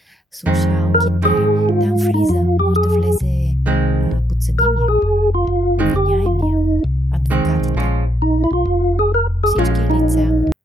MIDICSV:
0, 0, Header, 1, 4, 480
1, 0, Start_track
1, 0, Key_signature, -4, "minor"
1, 0, Tempo, 455235
1, 492, Time_signature, 4, 2, 24, 8
1, 11094, End_track
2, 0, Start_track
2, 0, Title_t, "Tonewheel organ"
2, 0, Program_c, 0, 16
2, 997, Note_on_c, 0, 70, 86
2, 1134, Note_off_c, 0, 70, 0
2, 1321, Note_on_c, 0, 68, 91
2, 1780, Note_on_c, 0, 65, 89
2, 1800, Note_off_c, 0, 68, 0
2, 2223, Note_off_c, 0, 65, 0
2, 2259, Note_on_c, 0, 63, 79
2, 2416, Note_on_c, 0, 65, 81
2, 2424, Note_off_c, 0, 63, 0
2, 2710, Note_off_c, 0, 65, 0
2, 2736, Note_on_c, 0, 67, 77
2, 2887, Note_off_c, 0, 67, 0
2, 2910, Note_on_c, 0, 68, 71
2, 3350, Note_off_c, 0, 68, 0
2, 4834, Note_on_c, 0, 70, 86
2, 5149, Note_on_c, 0, 68, 92
2, 5151, Note_off_c, 0, 70, 0
2, 5588, Note_off_c, 0, 68, 0
2, 5636, Note_on_c, 0, 65, 88
2, 6114, Note_on_c, 0, 63, 78
2, 6119, Note_off_c, 0, 65, 0
2, 6257, Note_off_c, 0, 63, 0
2, 6283, Note_on_c, 0, 67, 85
2, 6595, Note_off_c, 0, 67, 0
2, 6602, Note_on_c, 0, 65, 74
2, 6756, Note_off_c, 0, 65, 0
2, 6773, Note_on_c, 0, 63, 65
2, 7203, Note_off_c, 0, 63, 0
2, 8668, Note_on_c, 0, 63, 75
2, 8886, Note_off_c, 0, 63, 0
2, 8897, Note_on_c, 0, 64, 61
2, 8982, Note_off_c, 0, 64, 0
2, 8996, Note_on_c, 0, 65, 90
2, 9476, Note_off_c, 0, 65, 0
2, 9480, Note_on_c, 0, 68, 83
2, 9618, Note_off_c, 0, 68, 0
2, 9641, Note_on_c, 0, 70, 86
2, 9777, Note_off_c, 0, 70, 0
2, 9948, Note_on_c, 0, 68, 90
2, 10105, Note_on_c, 0, 65, 82
2, 10106, Note_off_c, 0, 68, 0
2, 10244, Note_off_c, 0, 65, 0
2, 10436, Note_on_c, 0, 63, 73
2, 11094, Note_off_c, 0, 63, 0
2, 11094, End_track
3, 0, Start_track
3, 0, Title_t, "Hollow-body jazz guitar"
3, 0, Program_c, 1, 26
3, 484, Note_on_c, 1, 51, 59
3, 493, Note_on_c, 1, 56, 52
3, 496, Note_on_c, 1, 60, 56
3, 1222, Note_off_c, 1, 51, 0
3, 1226, Note_off_c, 1, 56, 0
3, 1228, Note_off_c, 1, 60, 0
3, 1287, Note_on_c, 1, 51, 53
3, 1297, Note_on_c, 1, 56, 53
3, 1298, Note_on_c, 1, 60, 53
3, 1901, Note_off_c, 1, 51, 0
3, 1905, Note_off_c, 1, 56, 0
3, 1906, Note_off_c, 1, 60, 0
3, 3859, Note_on_c, 1, 51, 62
3, 3868, Note_on_c, 1, 56, 68
3, 3873, Note_on_c, 1, 60, 70
3, 4338, Note_off_c, 1, 51, 0
3, 4343, Note_off_c, 1, 56, 0
3, 4345, Note_off_c, 1, 60, 0
3, 6103, Note_on_c, 1, 51, 57
3, 6112, Note_on_c, 1, 56, 66
3, 6118, Note_on_c, 1, 60, 65
3, 6246, Note_off_c, 1, 51, 0
3, 6251, Note_off_c, 1, 56, 0
3, 6253, Note_off_c, 1, 60, 0
3, 7701, Note_on_c, 1, 51, 52
3, 7707, Note_on_c, 1, 56, 61
3, 7714, Note_on_c, 1, 60, 67
3, 8178, Note_off_c, 1, 51, 0
3, 8181, Note_off_c, 1, 56, 0
3, 8184, Note_off_c, 1, 60, 0
3, 8189, Note_on_c, 1, 53, 47
3, 8196, Note_on_c, 1, 56, 51
3, 8201, Note_on_c, 1, 61, 46
3, 8467, Note_off_c, 1, 53, 0
3, 8470, Note_off_c, 1, 56, 0
3, 8472, Note_off_c, 1, 61, 0
3, 10103, Note_on_c, 1, 53, 55
3, 10106, Note_on_c, 1, 56, 57
3, 10113, Note_on_c, 1, 61, 64
3, 11094, Note_off_c, 1, 53, 0
3, 11094, Note_off_c, 1, 56, 0
3, 11094, Note_off_c, 1, 61, 0
3, 11094, End_track
4, 0, Start_track
4, 0, Title_t, "Tonewheel organ"
4, 0, Program_c, 2, 16
4, 488, Note_on_c, 2, 41, 78
4, 1409, Note_off_c, 2, 41, 0
4, 1449, Note_on_c, 2, 44, 77
4, 2370, Note_off_c, 2, 44, 0
4, 2415, Note_on_c, 2, 41, 83
4, 3334, Note_off_c, 2, 41, 0
4, 3379, Note_on_c, 2, 36, 77
4, 4296, Note_off_c, 2, 36, 0
4, 4338, Note_on_c, 2, 34, 84
4, 5256, Note_off_c, 2, 34, 0
4, 5296, Note_on_c, 2, 29, 84
4, 5743, Note_off_c, 2, 29, 0
4, 5773, Note_on_c, 2, 30, 66
4, 6221, Note_off_c, 2, 30, 0
4, 6250, Note_on_c, 2, 29, 82
4, 7171, Note_off_c, 2, 29, 0
4, 7214, Note_on_c, 2, 36, 80
4, 7812, Note_off_c, 2, 36, 0
4, 7853, Note_on_c, 2, 39, 53
4, 8003, Note_off_c, 2, 39, 0
4, 8012, Note_on_c, 2, 35, 55
4, 8162, Note_off_c, 2, 35, 0
4, 8168, Note_on_c, 2, 34, 76
4, 8924, Note_off_c, 2, 34, 0
4, 8970, Note_on_c, 2, 35, 59
4, 9122, Note_off_c, 2, 35, 0
4, 9127, Note_on_c, 2, 29, 76
4, 10046, Note_off_c, 2, 29, 0
4, 10084, Note_on_c, 2, 34, 84
4, 11003, Note_off_c, 2, 34, 0
4, 11041, Note_on_c, 2, 37, 80
4, 11094, Note_off_c, 2, 37, 0
4, 11094, End_track
0, 0, End_of_file